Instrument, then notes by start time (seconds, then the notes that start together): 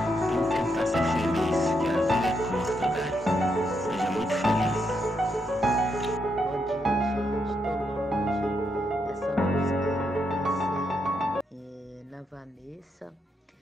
grand piano
Already playing: A1 E5 A5
0.07 E4
0.22 F#4
0.36 C#4 E4
0.51 A5
0.65 E4
0.79 C#5
0.94 E2 E5
1.08 A5
1.23 E4
1.37 F#4
1.52 C#4 E4
1.66 A5
1.80 E4
1.95 C#5
2.10 B1 A5
2.24 F#5
2.38 A4
2.53 B4
2.68 A4
2.82 F#5
2.97 A4
3.12 D5
3.26 F#2 A5
3.41 F#5
3.56 A4
3.71 B4
3.85 A4
4.00 F#5
4.15 A4
4.30 D5
4.44 A1 A5
4.60 F#5
4.75 A4
4.89 B4
5.03 A4
5.19 F#5
5.34 A4
5.48 C#5
5.63 B1 G#5
5.78 F#5
5.93 G#4
6.08 A4
6.23 G#4
6.38 F#5
6.54 G#4
6.69 D5
6.85 C#2 G#5
7.00 F5
7.17 G#4
7.33 A4
7.48 G#4
7.64 F5
7.80 G#4
7.96 C#5
8.12 G#2 G#5
8.27 F5
8.43 G#4
8.58 A4
8.75 G#4
8.91 F5
9.07 G#4
9.22 C#5
9.37 F#1 F#2
9.53 C#3
9.70 C#4
9.85 A4
10.00 C#5
10.15 A4
10.31 A5
10.45 C#6
10.60 A5
10.76 C#6
10.90 A5
11.06 C#6
11.21 A5
11.35 C#5